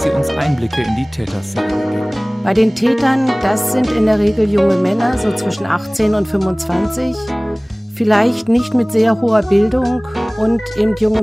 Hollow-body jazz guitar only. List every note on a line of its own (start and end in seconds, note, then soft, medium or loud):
0.03 0.29 C#5 medium
0.30 0.45 D#5 loud
0.45 0.72 F#5 medium
0.73 0.88 G#5 loud
0.88 1.05 G5 loud
1.58 2.11 D#4 medium
1.58 2.10 D#5 medium
2.16 2.83 G#3 medium
2.16 2.82 B4 medium
2.86 3.26 A#3 medium
2.86 3.25 A#4 medium
3.28 3.81 F#4 medium
3.28 3.81 F#5 loud
3.87 4.54 D#4 medium
3.87 4.54 D#5 medium
4.58 4.97 C#4 medium
4.58 4.97 C#5 medium
6.72 6.84 G#3 medium
6.72 6.84 B3 medium
6.72 6.84 E4 medium
7.28 7.54 G#3 soft
7.28 7.54 B3 medium
7.28 7.55 E4 soft
8.13 8.40 G#3 soft
8.13 8.40 B3 medium
8.13 8.40 E4 medium
10.15 10.27 G#3 medium
10.15 10.28 B3 medium
10.15 10.28 F#4 medium
10.15 10.28 A#4 medium
11.15 11.20 G#3 medium
11.15 11.20 B3 medium
11.15 11.20 F#4 medium
11.15 11.20 A#4 medium